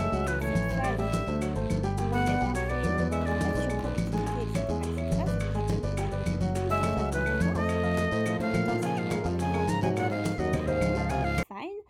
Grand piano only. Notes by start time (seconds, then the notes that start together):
0.00 C#5
0.12 F#3 F#4 F#5
0.41 A3 A4 C#5
0.70 C4 C5 E5
0.98 G3 G4 G5
1.28 A3 A4 C5
1.41 F#3 F#4 F#5
1.55 A3 A4 C5
1.83 G3 G4 G5
1.98 G3 G4 G5
2.27 B3 B4 D5
2.41 G3 G4 G5
2.70 B3 B4 D5
3.00 B3 B4 D5
3.28 G#3 G#4 G#5
3.56 B3 B4 D5
3.70 G#3 G#4 G#5
3.84 B3 B4 D5
4.13 G#3 G#4 G#5
4.26 G#3 G#4 G#5
4.55 C#4 C#5 E5
4.70 G#3 G#4 G#5
4.97 C#4 C#5 E5
5.26 B3 B4 D5
5.55 G#3 G#4 G#5
5.83 B3 B4 D5
5.98 G3 G4 G5
6.12 B3 B4 D5
6.40 F#3 F#4 F#5
6.55 F#3 F#4 F#5
6.83 A3 A4 C#5
6.98 F#3 F#4 F#5
7.26 A3 A4 C#5
7.55 A3 A4 C5
7.83 F3 F4 F5
8.12 A3 A4 C5
8.26 F3 F4 F5
8.40 A3 A4 C5
8.68 F3 F4 F5
8.82 F3 F4 F5
9.11 G#3 G#4 A#4
9.25 F3 F4 F5
9.54 G#3 G#4 A#4
9.82 F#3 F#4 F#5
10.10 C4 C5 D#5
10.39 F#3 F#4 F#5
10.53 C4 C5 D#5
10.68 C4 C5 D#5
10.97 F3 F4 F5
11.10 F3 F4 F5
11.39 G#3 G#4 C5